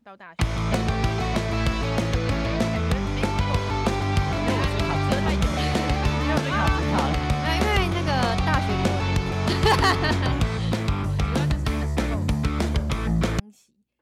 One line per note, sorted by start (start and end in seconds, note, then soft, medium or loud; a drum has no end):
0.39 0.56 A1 medium
0.39 0.57 A2 loud
0.39 0.56 E3 loud
0.39 0.56 A3 loud
0.39 kick loud
0.39 crash medium
0.56 0.71 A1 medium
0.56 0.71 A2 medium
0.56 0.71 E3 medium
0.56 0.72 A3 loud
0.56 crash medium
0.71 0.87 A1 medium
0.71 0.88 A2 medium
0.71 0.88 E3 medium
0.71 0.87 A3 loud
0.71 0.87 F#4 medium
0.71 0.89 F#5 medium
0.71 snare loud
0.71 crash medium
0.87 1.03 A1 medium
0.87 1.01 A2 medium
0.87 1.02 E3 medium
0.87 1.03 A3 medium
0.87 1.18 G4 medium
0.87 1.18 G5 medium
0.87 kick medium
0.87 crash medium
1.02 1.18 A1 loud
1.02 1.18 A2 loud
1.02 1.18 E3 loud
1.02 1.17 A3 loud
1.02 kick loud
1.02 crash medium
1.18 1.34 A1 medium
1.18 1.33 A2 medium
1.18 1.33 E3 medium
1.18 1.34 A3 loud
1.18 1.34 F#4 medium
1.18 1.36 F#5 loud
1.18 crash medium
1.34 1.49 A1 medium
1.34 1.50 A2 medium
1.34 1.50 E3 medium
1.34 1.49 A3 loud
1.34 1.50 E4 medium
1.34 1.52 E5 loud
1.34 snare loud
1.34 crash medium
1.50 1.65 A1 medium
1.50 1.64 A2 medium
1.50 1.64 E3 medium
1.50 1.65 A3 medium
1.50 1.80 E4 medium
1.50 1.84 E5 loud
1.50 crash medium
1.65 1.81 A1 loud
1.65 1.81 A2 loud
1.65 1.81 E3 loud
1.65 1.80 A3 loud
1.65 kick loud
1.65 crash medium
1.81 1.96 A1 medium
1.81 1.95 A2 medium
1.81 1.96 E3 loud
1.81 1.96 A3 loud
1.81 2.11 C#4 medium
1.81 2.15 C#5 loud
1.81 crash medium
1.96 2.13 A1 medium
1.96 2.12 A2 medium
1.96 2.12 E3 medium
1.96 2.11 A3 medium
1.96 snare loud
1.96 crash medium
2.13 2.28 A1 medium
2.13 2.27 A2 medium
2.13 2.27 E3 medium
2.13 2.28 A3 medium
2.13 2.28 B3 medium
2.13 2.30 B4 medium
2.13 kick medium
2.13 crash medium
2.28 2.44 A1 loud
2.28 2.44 A2 loud
2.28 2.43 E3 loud
2.28 2.42 A3 loud
2.28 2.44 C#4 medium
2.28 2.46 C#5 medium
2.28 kick medium
2.28 crash medium
2.43 2.59 A1 loud
2.43 2.59 A2 medium
2.43 2.59 E3 loud
2.43 2.60 A3 loud
2.43 2.74 E4 medium
2.43 2.75 E5 medium
2.43 crash medium
2.60 2.75 A1 medium
2.60 2.75 A2 medium
2.60 2.75 E3 medium
2.60 2.74 A3 loud
2.60 snare loud
2.60 crash medium
2.75 2.90 E2 medium
2.75 2.91 A2 medium
2.75 2.91 E3 medium
2.75 2.90 A3 medium
2.75 crash medium
2.91 3.05 G1 loud
2.91 3.07 G2 loud
2.91 3.06 D3 loud
2.91 3.06 G3 loud
2.91 kick loud
2.91 crash medium
3.06 3.21 G1 medium
3.06 3.22 G2 medium
3.06 3.21 D3 medium
3.06 3.22 G3 loud
3.06 crash medium
3.22 3.37 G1 medium
3.22 3.38 G2 medium
3.22 3.37 D3 medium
3.22 3.37 G3 loud
3.22 3.37 A4 medium
3.22 3.39 A5 loud
3.22 snare loud
3.22 crash medium
3.37 3.53 G1 loud
3.37 3.52 G2 medium
3.37 3.53 D3 medium
3.37 3.53 G3 medium
3.37 3.68 B4 medium
3.37 3.71 B5 loud
3.37 kick medium
3.37 crash medium
3.53 3.69 G1 loud
3.53 3.69 G2 loud
3.53 3.68 D3 loud
3.53 3.68 G3 loud
3.53 kick loud
3.53 crash medium
3.69 3.84 G1 medium
3.69 3.83 G2 medium
3.69 3.83 D3 medium
3.69 3.84 G3 medium
3.69 3.84 A4 medium
3.69 3.86 A5 medium
3.69 crash medium
3.84 4.00 G1 medium
3.84 4.00 G2 loud
3.84 3.99 D3 loud
3.84 3.99 G3 medium
3.84 4.00 G4 medium
3.84 4.00 G5 medium
3.84 snare loud
3.84 crash medium
4.00 4.16 G1 medium
4.00 4.13 G2 medium
4.00 4.14 D3 medium
4.00 4.15 G3 medium
4.00 4.30 G4 medium
4.00 4.32 G5 medium
4.00 crash medium
4.15 4.31 G1 loud
4.15 4.30 G2 loud
4.15 4.30 D3 loud
4.15 4.30 G3 loud
4.15 kick loud
4.15 crash medium
4.31 4.47 G1 loud
4.31 4.45 G2 medium
4.31 4.46 D3 medium
4.31 4.46 G3 loud
4.31 4.62 E4 medium
4.31 4.65 E5 medium
4.31 crash medium
4.46 4.62 G1 medium
4.46 4.62 G2 medium
4.46 4.61 D3 medium
4.46 4.61 G3 medium
4.46 snare loud
4.46 crash medium
4.62 4.78 G1 medium
4.62 4.77 G2 medium
4.62 4.78 D3 medium
4.62 4.78 G3 medium
4.62 4.78 D4 medium
4.62 4.79 D5 medium
4.62 kick medium
4.62 crash medium
4.78 4.94 G1 medium
4.78 4.93 G2 loud
4.78 4.93 D3 loud
4.78 4.93 G3 loud
4.78 4.94 E4 medium
4.78 4.94 E5 medium
4.78 kick medium
4.78 crash medium
4.94 5.09 G1 medium
4.94 5.08 G2 medium
4.94 5.09 D3 medium
4.94 5.09 G3 medium
4.94 5.24 G4 medium
4.94 5.24 G5 medium
4.94 crash medium
5.09 5.25 G1 medium
5.09 5.25 G2 loud
5.09 5.24 D3 medium
5.09 5.24 G3 loud
5.09 snare loud
5.09 crash medium
5.25 5.40 C#2 medium
5.25 5.40 G2 medium
5.25 5.40 D3 medium
5.25 5.40 G3 medium
5.25 snare medium
5.41 5.57 D2 loud
5.41 5.58 D3 medium
5.41 5.57 A3 loud
5.41 5.57 D4 loud
5.41 kick loud
5.41 crash loud
5.57 5.72 D2 medium
5.57 5.73 D3 medium
5.57 5.73 A3 medium
5.57 5.73 D4 loud
5.57 5.72 F#4 medium
5.57 5.71 F#5 medium
5.57 crash medium
5.72 5.87 D2 medium
5.72 5.89 D3 medium
5.72 5.89 A3 medium
5.72 5.88 D4 medium
5.72 5.95 F#4 medium
5.72 5.94 F#5 loud
5.72 snare loud
5.72 crash medium
5.89 6.04 D2 medium
5.89 6.03 D3 medium
5.89 6.05 A3 medium
5.89 6.04 D4 medium
5.89 kick medium
5.89 crash medium
5.96 6.05 G4 medium
5.96 6.03 G5 loud
6.03 6.19 D2 loud
6.03 6.20 D3 medium
6.03 6.20 A3 loud
6.03 6.19 D4 loud
6.03 6.49 A4 medium
6.03 6.47 A5 loud
6.03 kick medium
6.03 crash medium
6.20 6.34 D2 loud
6.20 6.34 D3 medium
6.20 6.35 A3 medium
6.20 6.35 D4 medium
6.20 crash medium
6.35 6.50 D2 medium
6.35 6.51 D3 medium
6.35 6.51 A3 medium
6.35 6.50 D4 medium
6.35 snare loud
6.35 crash medium
6.51 6.66 D2 medium
6.51 6.65 D3 medium
6.51 6.66 A3 medium
6.51 6.66 D4 loud
6.51 crash medium
6.65 6.81 D2 loud
6.65 6.82 D3 loud
6.65 6.82 A3 loud
6.65 6.81 D4 loud
6.65 6.96 A4 medium
6.65 6.95 A5 loud
6.65 kick loud
6.65 crash medium
6.82 6.97 D2 loud
6.82 6.96 D3 medium
6.82 6.98 A3 medium
6.82 6.98 D4 loud
6.82 crash medium
6.95 7.13 D2 medium
6.95 7.13 D3 medium
6.95 7.13 A3 loud
6.95 7.12 D4 loud
6.95 7.13 F#4 medium
6.95 7.11 F#5 medium
6.95 snare loud
6.95 crash medium
7.13 7.28 D2 medium
7.13 7.28 D3 medium
7.13 7.29 A3 medium
7.13 7.28 D4 medium
7.13 7.73 F#4 medium
7.13 7.71 F#5 medium
7.13 kick medium
7.13 crash medium
7.29 7.44 D2 loud
7.29 7.44 D3 loud
7.29 7.44 A3 loud
7.29 7.43 D4 loud
7.29 kick loud
7.29 crash medium
7.44 7.60 D2 medium
7.44 7.58 D3 medium
7.44 7.60 A3 medium
7.44 7.59 D4 loud
7.44 crash medium
7.60 7.75 D2 medium
7.60 7.75 D3 medium
7.60 7.77 A3 medium
7.60 7.75 D4 loud
7.60 snare loud
7.60 crash medium
7.76 7.90 F#1 medium
7.76 7.92 F#2 medium
7.76 7.91 C#3 loud
7.76 7.91 F#3 loud
7.76 kick loud
7.76 crash medium
7.91 8.06 F#1 loud
7.91 8.06 F#2 medium
7.91 8.06 C#3 loud
7.91 8.07 F#3 loud
7.91 crash medium
8.07 8.22 F#1 medium
8.07 8.23 F#2 loud
8.07 8.21 C#3 medium
8.07 8.22 F#3 loud
8.07 crash medium
8.22 8.37 F#1 medium
8.22 8.37 F#2 medium
8.22 8.36 C#3 medium
8.22 8.38 F#3 loud
8.22 8.38 F#4 medium
8.22 8.40 F#5 medium
8.22 snare loud
8.22 crash medium
8.37 8.53 F#1 medium
8.37 8.53 F#2 medium
8.37 8.53 C#3 medium
8.37 8.52 F#3 loud
8.37 8.67 G4 medium
8.37 8.69 G5 loud
8.37 kick medium
8.37 crash medium
8.53 8.68 F#1 medium
8.53 8.68 F#2 loud
8.53 8.68 C#3 loud
8.53 8.69 F#3 loud
8.53 kick loud
8.53 crash medium
8.69 8.84 F#1 loud
8.69 8.84 F#2 medium
8.69 8.84 C#3 medium
8.69 8.84 F#3 loud
8.69 8.98 F#4 medium
8.69 8.98 F#5 medium
8.69 crash medium
8.85 9.00 F#1 medium
8.85 8.99 F#2 medium
8.85 9.00 C#3 medium
8.85 9.01 F#3 loud
8.85 snare loud
8.85 crash medium
9.00 9.15 F#1 medium
9.00 9.16 F#2 medium
9.00 9.16 C#3 medium
9.00 9.15 F#3 medium
9.00 10.06 A4 medium
9.00 10.05 A5 loud
9.00 crash medium
9.16 9.30 F#1 loud
9.16 9.30 F#2 medium
9.16 9.30 C#3 loud
9.16 9.31 F#3 loud
9.16 kick loud
9.16 crash medium
9.31 9.46 F#1 medium
9.31 9.46 F#2 loud
9.31 9.46 C#3 medium
9.31 9.46 F#3 medium
9.31 crash medium
9.47 9.62 F#1 medium
9.47 9.61 F#2 medium
9.47 9.62 C#3 medium
9.47 9.62 F#3 loud
9.47 snare loud
9.47 crash medium
9.62 9.77 F#1 medium
9.62 9.78 F#2 medium
9.62 9.77 C#3 medium
9.62 9.77 F#3 loud
9.62 kick medium
9.62 crash medium
9.78 9.93 F#1 loud
9.78 9.93 F#2 medium
9.78 9.94 C#3 loud
9.78 9.94 F#3 loud
9.78 kick medium
9.78 crash medium
9.94 10.09 F#1 medium
9.94 10.10 F#2 medium
9.94 10.09 C#3 medium
9.94 10.09 F#3 loud
9.94 crash medium
10.10 10.25 F#1 medium
10.10 10.23 F#2 medium
10.10 10.24 C#3 medium
10.10 10.24 F#3 loud
10.10 snare medium
10.24 10.40 B1 medium
10.24 10.39 F#2 medium
10.24 10.40 C#3 medium
10.24 10.40 F#3 medium
10.24 floor tom medium
10.40 10.54 A1 loud
10.40 10.55 A2 medium
10.40 10.55 E3 loud
10.40 10.56 A3 loud
10.40 kick loud
10.40 crash loud
10.57 10.70 A1 medium
10.57 10.71 A2 medium
10.57 10.71 E3 medium
10.72 10.85 A1 medium
10.72 10.87 A2 loud
10.72 10.87 E3 medium
10.72 10.87 A3 loud
10.72 snare loud
10.72 open hi-hat medium
10.87 11.01 G1 medium
10.87 11.02 G2 medium
10.87 11.02 D3 medium
10.87 11.03 G3 medium
10.87 kick loud
11.03 11.17 G1 medium
11.03 11.17 G2 medium
11.03 11.18 D3 medium
11.03 open hi-hat medium
11.19 11.32 D2 medium
11.19 11.33 G2 medium
11.19 11.34 D3 loud
11.19 11.34 G3 loud
11.19 kick medium
11.35 11.48 D2 medium
11.35 11.49 G2 medium
11.35 11.49 D3 medium
11.35 snare loud
11.35 open hi-hat medium
11.50 11.64 C#2 medium
11.50 11.64 G2 medium
11.50 11.64 D3 medium
11.50 kick medium
11.66 11.79 D2 medium
11.66 11.81 D3 loud
11.66 11.81 A3 loud
11.66 11.81 D4 loud
11.66 kick loud
11.66 open hi-hat medium
11.82 11.94 D2 medium
11.82 11.96 D3 medium
11.82 11.96 A3 medium
11.97 12.10 B1 medium
11.97 12.12 D3 medium
11.97 12.12 A3 medium
11.97 12.12 D4 loud
11.97 snare loud
11.97 open hi-hat medium
12.13 12.26 F#2 medium
12.13 12.27 D3 medium
12.13 12.27 A3 medium
12.28 12.42 D2 loud
12.28 12.42 D3 medium
12.28 12.43 A3 medium
12.28 kick loud
12.28 open hi-hat medium
12.44 12.57 D2 medium
12.44 12.58 D3 medium
12.44 12.58 A3 loud
12.44 12.59 D4 medium
12.44 kick medium
12.59 12.92 D2 medium
12.59 12.73 D3 medium
12.59 12.74 A3 medium
12.59 snare loud
12.59 open hi-hat medium
12.75 12.89 D3 medium
12.75 12.89 A3 medium
12.75 kick medium
12.90 13.04 A1 loud
12.90 13.05 A2 medium
12.90 13.05 E3 loud
12.90 13.06 A3 loud
12.90 kick loud
12.90 open hi-hat medium
13.06 13.19 A1 medium
13.06 13.20 A2 medium
13.06 13.20 E3 medium
13.21 13.35 A1 medium
13.21 13.36 A2 loud
13.21 13.37 E3 loud
13.21 13.37 A3 medium
13.21 snare medium
13.21 open hi-hat soft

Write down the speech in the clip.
到大学，嗯，对吧？你们感觉没什么共鸣哎、没有，因为我是考职考，隔太久了，因为我是考职考的。没有，因为那个大学留我有点久了。好，主要就是那时候就是有一个空窗期，